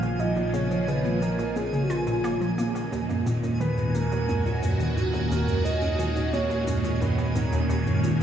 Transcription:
Already playing: A#1 A#2 D#3 F3 G#3 C#4 F5 G#5
0.03 D#3, shaker
0.19 A#2 D#5, shaker
0.36 A#2, shaker
0.53 C#3 C#5, high conga, shaker
0.70 F3, shaker
0.88 C#3 B4, shaker
1.05 A#3, shaker
1.22 D#3 A#4, shaker
1.39 A#2, shaker
1.56 A#2 G#4, high conga, shaker
1.73 C#3, shaker
1.83 F#4
1.90 F4, shaker
2.07 A#2, shaker
2.24 A#3, shaker
2.41 F3, shaker
2.58 A#3, high conga, shaker
2.75 D#3, shaker
2.92 D#2, shaker
3.09 F#2, shaker
3.19 G#3
3.25 A#2 C#4, high conga, shaker
3.43 F#2, shaker
3.50 F#4
3.60 D#3 B4, shaker
3.78 G#2, shaker
3.95 D#2 A#4, shaker
4.12 D#2, shaker
4.29 F#2, high conga, shaker
4.46 A#2, shaker
4.63 F#2, shaker
4.80 D#3, shaker
4.97 G#2, shaker
5.14 D#2, shaker
5.31 D#2 A#4, high conga, shaker
5.48 F#2, shaker
5.65 A#2 D#5, shaker
5.82 F#2, shaker
5.99 D#3, shaker
6.16 G#2, shaker
6.33 D#2 C#5, high conga, shaker
6.50 D#2, shaker
6.67 F#2, shaker
6.84 A#2, shaker
7.01 F#2 B4, shaker
7.18 D#3, shaker
7.35 G#2 A#4, high conga, shaker
7.53 D#2, shaker
7.70 D#2, shaker
7.87 F#2, shaker
8.03 A#2, shaker

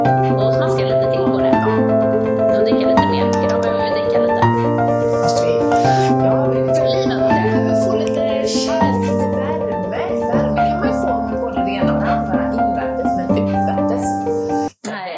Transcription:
0.05 C3 G5
0.17 G4
0.30 C4 C5
0.41 E5
0.53 C5
0.67 G4
0.78 C5
0.90 E5
1.04 C5
1.16 G4
1.26 C4 C5
1.39 E5
1.53 A2 A5
1.65 A4
1.77 C4 C5
1.89 E5
2.02 C5
2.13 A4
2.26 C5
2.39 E5
2.49 C5
2.60 A4
2.72 C4 C5
2.84 E5
2.97 G2 A#5
3.09 A#4
3.20 A#3 D5
3.33 A5
3.43 D5
3.55 A#4
3.67 D5
3.79 A5
3.91 D5
4.06 A#4
4.14 A#3 D5
4.29 A5
4.42 A#2 A#5
4.54 A#4
4.64 D4 D5
4.78 F5
4.88 D5
5.02 A#4
5.13 D5
5.23 F5
5.36 D5
5.47 A#4
5.60 D4 D5
5.71 F5
5.84 C3 G5
5.97 G4
6.08 C4 C5
6.20 E5
6.31 C5
6.45 G4
6.55 C5
6.68 E5
6.81 C5
6.94 G4
7.06 C4 C5
7.18 E5
7.30 A2 A5
7.44 A4
7.55 C4 C5
7.69 E5
7.82 C5
7.93 A4
8.05 C5
8.17 E5
8.30 C5
8.43 A4
8.54 C4 C5
8.68 E5
8.81 G2 A#5
8.93 A#4
9.08 A#3 D5
9.19 A5
9.33 D5
9.46 A#4
9.61 D5
9.72 A5
9.84 D5
9.96 A#4
10.09 A#3 D5
10.22 A5
10.33 D2 D5
10.58 F5
10.83 C4 D5
11.08 F5
11.32 C5
11.56 C4 F5
11.81 D2 D5
12.07 F5
12.33 C4 D5
12.58 F5
12.81 C5
13.05 C4 F5
13.29 G2 D5
13.54 G5
13.78 D4 D5
14.02 G5
14.26 A#4
14.49 D4 G5

